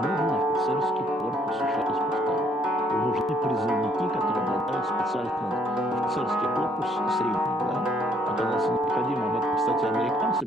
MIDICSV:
0, 0, Header, 1, 2, 480
1, 0, Start_track
1, 0, Tempo, 521739
1, 29, Time_signature, 4, 2, 24, 8
1, 9572, End_track
2, 0, Start_track
2, 0, Title_t, "Hammered dulcimer"
2, 0, Program_c, 0, 15
2, 27, Note_on_c, 0, 45, 93
2, 160, Note_on_c, 0, 49, 70
2, 194, Note_off_c, 0, 45, 0
2, 265, Note_on_c, 0, 50, 75
2, 314, Note_off_c, 0, 49, 0
2, 506, Note_on_c, 0, 54, 92
2, 642, Note_on_c, 0, 57, 68
2, 737, Note_off_c, 0, 54, 0
2, 748, Note_on_c, 0, 54, 70
2, 976, Note_off_c, 0, 50, 0
2, 987, Note_on_c, 0, 50, 69
2, 1034, Note_off_c, 0, 54, 0
2, 1225, Note_on_c, 0, 49, 70
2, 1274, Note_off_c, 0, 50, 0
2, 1360, Note_on_c, 0, 45, 74
2, 1394, Note_off_c, 0, 49, 0
2, 1466, Note_on_c, 0, 49, 90
2, 1514, Note_off_c, 0, 45, 0
2, 1602, Note_on_c, 0, 50, 71
2, 1634, Note_off_c, 0, 49, 0
2, 1711, Note_on_c, 0, 54, 68
2, 1841, Note_off_c, 0, 57, 0
2, 1844, Note_on_c, 0, 57, 63
2, 1947, Note_on_c, 0, 45, 90
2, 1994, Note_off_c, 0, 50, 0
2, 2082, Note_on_c, 0, 49, 69
2, 2114, Note_off_c, 0, 45, 0
2, 2114, Note_off_c, 0, 54, 0
2, 2186, Note_on_c, 0, 50, 73
2, 2234, Note_off_c, 0, 49, 0
2, 2426, Note_on_c, 0, 54, 95
2, 2559, Note_off_c, 0, 57, 0
2, 2563, Note_on_c, 0, 57, 65
2, 2655, Note_off_c, 0, 54, 0
2, 2666, Note_on_c, 0, 54, 68
2, 2896, Note_off_c, 0, 50, 0
2, 2907, Note_on_c, 0, 50, 70
2, 2954, Note_off_c, 0, 54, 0
2, 3146, Note_on_c, 0, 49, 64
2, 3194, Note_off_c, 0, 50, 0
2, 3283, Note_on_c, 0, 45, 70
2, 3314, Note_off_c, 0, 49, 0
2, 3389, Note_on_c, 0, 49, 93
2, 3434, Note_off_c, 0, 45, 0
2, 3525, Note_on_c, 0, 50, 66
2, 3554, Note_off_c, 0, 49, 0
2, 3629, Note_on_c, 0, 54, 71
2, 3762, Note_off_c, 0, 57, 0
2, 3765, Note_on_c, 0, 57, 68
2, 3869, Note_on_c, 0, 56, 83
2, 3914, Note_off_c, 0, 50, 0
2, 3914, Note_off_c, 0, 54, 0
2, 3925, Note_off_c, 0, 57, 0
2, 4001, Note_on_c, 0, 47, 73
2, 4108, Note_on_c, 0, 51, 73
2, 4154, Note_off_c, 0, 47, 0
2, 4154, Note_off_c, 0, 56, 0
2, 4349, Note_on_c, 0, 54, 91
2, 4485, Note_on_c, 0, 56, 65
2, 4579, Note_off_c, 0, 54, 0
2, 4590, Note_on_c, 0, 54, 70
2, 4820, Note_off_c, 0, 51, 0
2, 4831, Note_on_c, 0, 51, 74
2, 4874, Note_off_c, 0, 54, 0
2, 4874, Note_off_c, 0, 56, 0
2, 5067, Note_on_c, 0, 47, 71
2, 5114, Note_off_c, 0, 51, 0
2, 5201, Note_on_c, 0, 56, 72
2, 5295, Note_off_c, 0, 47, 0
2, 5306, Note_on_c, 0, 47, 89
2, 5440, Note_on_c, 0, 51, 67
2, 5474, Note_off_c, 0, 47, 0
2, 5474, Note_off_c, 0, 56, 0
2, 5547, Note_on_c, 0, 54, 74
2, 5685, Note_on_c, 0, 56, 71
2, 5776, Note_off_c, 0, 56, 0
2, 5787, Note_on_c, 0, 56, 87
2, 5924, Note_on_c, 0, 47, 67
2, 5954, Note_off_c, 0, 51, 0
2, 6030, Note_on_c, 0, 51, 75
2, 6074, Note_off_c, 0, 47, 0
2, 6074, Note_off_c, 0, 54, 0
2, 6074, Note_off_c, 0, 56, 0
2, 6272, Note_on_c, 0, 54, 95
2, 6404, Note_on_c, 0, 56, 71
2, 6498, Note_off_c, 0, 54, 0
2, 6509, Note_on_c, 0, 54, 73
2, 6737, Note_off_c, 0, 51, 0
2, 6748, Note_on_c, 0, 51, 77
2, 6794, Note_off_c, 0, 54, 0
2, 6794, Note_off_c, 0, 56, 0
2, 6990, Note_on_c, 0, 47, 70
2, 7034, Note_off_c, 0, 51, 0
2, 7125, Note_on_c, 0, 56, 75
2, 7215, Note_off_c, 0, 47, 0
2, 7226, Note_on_c, 0, 47, 94
2, 7362, Note_on_c, 0, 51, 70
2, 7394, Note_off_c, 0, 47, 0
2, 7394, Note_off_c, 0, 56, 0
2, 7467, Note_on_c, 0, 54, 79
2, 7601, Note_on_c, 0, 56, 68
2, 7706, Note_on_c, 0, 45, 100
2, 7754, Note_off_c, 0, 51, 0
2, 7754, Note_off_c, 0, 54, 0
2, 7754, Note_off_c, 0, 56, 0
2, 7841, Note_on_c, 0, 49, 73
2, 7874, Note_off_c, 0, 45, 0
2, 7944, Note_on_c, 0, 50, 72
2, 7994, Note_off_c, 0, 49, 0
2, 8185, Note_on_c, 0, 54, 98
2, 8320, Note_on_c, 0, 57, 69
2, 8415, Note_off_c, 0, 54, 0
2, 8426, Note_on_c, 0, 54, 77
2, 8656, Note_off_c, 0, 50, 0
2, 8667, Note_on_c, 0, 50, 85
2, 8714, Note_off_c, 0, 54, 0
2, 8907, Note_on_c, 0, 49, 71
2, 8954, Note_off_c, 0, 50, 0
2, 9042, Note_on_c, 0, 45, 81
2, 9074, Note_off_c, 0, 49, 0
2, 9147, Note_on_c, 0, 49, 92
2, 9194, Note_off_c, 0, 45, 0
2, 9281, Note_on_c, 0, 50, 75
2, 9314, Note_off_c, 0, 49, 0
2, 9382, Note_on_c, 0, 54, 81
2, 9513, Note_off_c, 0, 57, 0
2, 9517, Note_on_c, 0, 57, 70
2, 9572, Note_off_c, 0, 50, 0
2, 9572, Note_off_c, 0, 54, 0
2, 9572, Note_off_c, 0, 57, 0
2, 9572, End_track
0, 0, End_of_file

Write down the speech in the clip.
нужен офицерский корпус, еще раз повторю. Им нужны призывники, которые обладают специальностью. Офицерский корпус средний, да, оказался необходим. Об этом, кстати, американцы